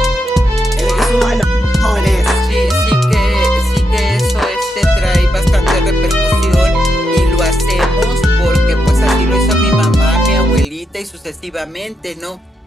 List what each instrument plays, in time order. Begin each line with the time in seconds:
Already playing: 808-style bass E1, violin section C5 C6, synth bell B5
0.04 closed hi-hat
0.26 violin section B4 B5
0.36 808-style bass E1, kick, closed hi-hat
0.47 violin section A4 A5
0.58 closed hi-hat
0.65 closed hi-hat
0.72 closed hi-hat
0.79 violin section B4 B5, closed hi-hat
0.89 closed hi-hat
1.00 violin section B4 B5, clap
1.21 cross-stick, closed hi-hat
1.43 808-style bass B1, violin section B4 B5, synth bell F#6, kick, closed hi-hat
1.64 808-style bass B1, violin section C5 C6
1.74 808-style bass B1, kick, closed hi-hat
1.96 violin section B4 B5
2.07 808-style bass B1, kick, closed hi-hat
2.17 violin section A4 A5
2.28 clap, closed hi-hat
2.49 violin section B4 B5
2.70 808-style bass F#2, violin section D#5 D#6, synth bell E6, closed hi-hat
2.81 808-style bass B1
2.92 808-style bass B2, synth bell D#6
3.02 closed hi-hat
3.13 808-style bass B1, violin section B4 B5, kick, closed hi-hat
3.34 violin section C5 C6, synth bell B5
3.44 closed hi-hat
3.66 violin section B4 B5
3.77 808-style bass B1, kick, closed hi-hat
3.87 violin section A4 A5
3.98 closed hi-hat
4.09 808-style bass B2
4.19 violin section B4 B5, closed hi-hat
4.25 808-style bass B1
4.30 closed hi-hat
4.41 violin section B4 B5, clap
4.62 open hi-hat
4.83 808-style bass E1, ambient pad E3 E4 G4, violin section E5 E6, synth bell F#6, kick, closed hi-hat
5.05 808-style bass E1, violin section C5 C6
5.15 808-style bass E1, kick, closed hi-hat
5.36 808-style bass G1, violin section B4 B5
5.47 808-style bass E1, kick, closed hi-hat
5.58 violin section A4 A5
5.68 clap, closed hi-hat
5.90 violin section B4 B5
6.11 violin section D#5 D#6, synth bell E6, closed hi-hat
6.32 808-style bass B1, synth bell C6
6.43 closed hi-hat
6.53 808-style bass E1, violin section E5 E6, kick, closed hi-hat
6.75 violin section C5 C6, synth bell B5
6.85 closed hi-hat
7.07 violin section B4 B5
7.17 808-style bass E1, kick, closed hi-hat
7.28 violin section A4 A5
7.39 closed hi-hat
7.46 closed hi-hat
7.53 closed hi-hat
7.60 violin section B4 B5, closed hi-hat
7.70 closed hi-hat
7.81 violin section B4 B5, clap
8.02 cross-stick, closed hi-hat
8.24 808-style bass A1, ambient pad A3 C4, violin section A4 A5, synth bell F#6, kick, closed hi-hat
8.45 808-style bass A1, violin section C5 C6
8.55 808-style bass A1, kick, closed hi-hat
8.77 violin section B4 B5
8.87 808-style bass A1, kick, closed hi-hat
8.98 violin section A4 A5
9.09 clap, closed hi-hat
9.30 violin section B4 B5
9.51 808-style bass E2, violin section D#5 D#6, synth bell E6, closed hi-hat
9.62 808-style bass A1
9.72 808-style bass A2, synth bell C6
9.83 closed hi-hat
9.94 808-style bass A1, violin section E5 E6, kick, closed hi-hat
10.15 violin section C5 C6, synth bell A5
10.25 closed hi-hat
10.47 violin section B4 B5
10.58 808-style bass A1, kick, closed hi-hat